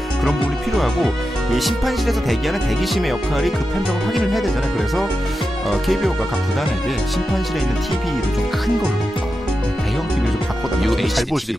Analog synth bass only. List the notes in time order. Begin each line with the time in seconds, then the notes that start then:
0.10 B1
0.73 B1
1.35 F#1
1.97 B1
2.60 G#1
3.23 G#1
3.85 G#2
4.47 G#1
5.10 F#1
5.72 F#1
6.34 F#2
6.97 F#1
7.60 G#1
8.22 G#1
8.85 G#2
9.47 G#1
10.10 B1
10.73 B1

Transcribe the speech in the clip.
그런 부분이 필요하고 이 심판실에서 대기하는 대기심의 역할이 그 판정을 확인을 해야 되잖아요. 그래서 어, KBO가 각 구단에게 심판실에 있는 TV를 좀 큰 걸로 아, 네, 대형 TV를 좀 바꿔달라. 고 UHD 잘볼 수 있게.